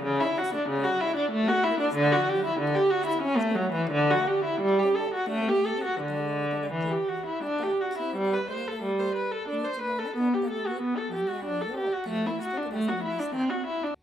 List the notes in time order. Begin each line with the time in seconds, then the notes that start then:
0.02 C#3
0.20 E4
0.38 F#4
0.54 D4
0.69 C#3
0.84 F#4
1.01 E4
1.16 D4
1.31 A3
1.48 F#4
1.64 E4
1.80 D4
1.94 D3
2.12 F#4
2.29 G4
2.45 E4
2.59 D3
2.75 G4
2.90 F#4
3.06 E4
3.22 C#4
3.37 A3
3.55 F#3
3.73 E3
3.91 D3
4.10 F#4
4.28 G4
4.45 E4
4.61 G3
4.79 G4
4.96 A4
5.14 F#4
5.30 A3
5.49 G4
5.66 A4
5.84 F#4
6.01 D3
6.72 E3
6.91 G4
7.08 F#4
7.26 E4
7.44 D4
7.63 G4
7.81 F#4
7.98 E4
8.17 G3
8.34 B4
8.50 C5
8.68 A4
8.83 G3
8.99 C5
9.15 B4
9.32 A4
9.48 D4
9.65 C5
9.82 B4
9.99 A4
10.16 B3
10.34 G4
10.50 A4
10.67 F#4
10.81 B3
10.97 A4
11.13 G4
11.29 F#4
11.45 D4
11.61 A4
11.77 G4
11.93 F#4
12.09 A3
12.27 E4
12.42 F#4
12.57 D4
12.73 A3
12.88 F#4
13.03 E4
13.19 D4
13.35 C4
13.50 F#4
13.67 E4
13.84 D4